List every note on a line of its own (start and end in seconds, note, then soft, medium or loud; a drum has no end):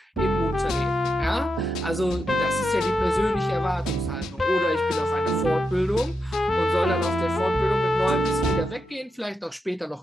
0.16 0.65 F1 medium
0.16 0.48 D3 soft
0.16 0.48 G3 soft
0.16 0.48 C4 soft
0.16 0.48 F4 medium
0.16 0.50 A4 medium
0.16 brush sweep soft
0.53 0.72 G4 medium
0.69 1.18 C2 medium
0.69 1.25 F4 medium
0.69 snare medium
0.69 hi-hat pedal medium
1.04 snare soft
1.22 2.24 D2 medium
1.22 1.58 E4 medium
1.22 brush sweep soft
1.57 2.24 D3 medium
1.57 2.24 G3 medium
1.57 2.24 C4 medium
1.57 2.24 F4 medium
1.75 snare soft
1.75 hi-hat pedal soft
2.10 kick soft
2.10 snare soft
2.28 2.94 G1 medium
2.28 2.60 D3 medium
2.28 2.60 G3 soft
2.28 2.60 C4 soft
2.28 2.60 F4 medium
2.28 2.65 C5 medium
2.28 brush sweep soft
2.63 2.82 A#4 medium
2.80 3.36 A4 medium
2.80 snare medium
2.80 hi-hat pedal medium
2.98 3.14 D2 soft
3.15 3.32 A#1 medium
3.33 3.99 C2 medium
3.33 3.69 G4 medium
3.33 brush sweep soft
3.85 4.17 D3 soft
3.85 4.18 G3 soft
3.85 4.18 C4 soft
3.85 4.18 E4 medium
3.85 snare medium
3.85 hi-hat pedal medium
4.03 4.20 E2 medium
4.21 4.37 F#2 medium
4.21 snare soft
4.38 5.39 F2 medium
4.38 4.77 C5 medium
4.38 brush sweep soft
4.75 4.94 A#4 medium
4.91 5.44 A4 medium
4.91 snare medium
4.91 hi-hat pedal medium
5.26 5.42 E3 medium
5.26 5.42 A3 medium
5.26 5.42 D4 medium
5.26 5.42 F4 medium
5.26 snare soft
5.43 6.45 C2 medium
5.43 5.66 G4 medium
5.43 brush sweep soft
5.96 snare medium
5.96 hi-hat pedal medium
6.32 6.51 G#4 medium
6.32 snare soft
6.48 7.50 F2 medium
6.48 6.86 A4 loud
6.48 brush sweep soft
6.84 7.51 F3 medium
6.84 7.51 A#3 medium
6.84 7.51 E4 medium
6.84 7.05 F4 medium
6.84 7.52 G4 medium
7.02 7.39 E4 medium
7.02 snare medium
7.02 hi-hat pedal medium
7.38 8.43 A4 medium
7.54 8.38 C2 medium
7.54 brush sweep soft
8.07 8.42 C3 medium
8.07 8.43 F3 medium
8.07 8.43 A#3 medium
8.07 8.43 D4 medium
8.07 hi-hat pedal soft
8.25 snare medium
8.42 8.59 F1 medium
8.42 8.58 D3 medium
8.42 8.58 G3 medium
8.42 8.58 C4 medium
8.42 8.58 E4 medium
8.42 8.59 A4 medium
8.42 kick medium
8.42 snare medium
8.42 crash medium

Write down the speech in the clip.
im Unternehmen. Ja, also das ist ja die persönliche Erwartungshaltung. Oder ich bin auf eine Fortbildung und soll dann auf der Fortbildung mit neuem Wissen wieder weggehen, vielleicht auch später noch